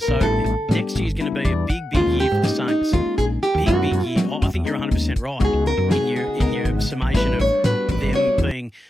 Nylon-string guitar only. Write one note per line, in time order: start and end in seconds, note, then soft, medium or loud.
0.00 0.22 A#4 medium
0.23 0.74 A4 medium
1.97 2.20 F4 medium
2.20 2.43 G4 medium
2.45 2.67 D#4 medium
2.68 2.94 D#4 medium
2.93 3.17 F4 medium
3.18 3.25 G#4 medium
3.43 3.66 G4 medium
3.66 4.07 F#4 medium
4.07 4.19 E4 medium
5.45 5.67 G#4 medium
5.67 5.91 A#4 medium
5.92 6.15 G#4 medium
6.16 6.41 G#4 medium
6.42 6.64 A#4 medium
7.17 7.39 B4 medium
7.41 7.65 C#5 medium
7.66 7.88 B4 medium
7.92 8.15 B4 medium
8.15 8.38 C#5 medium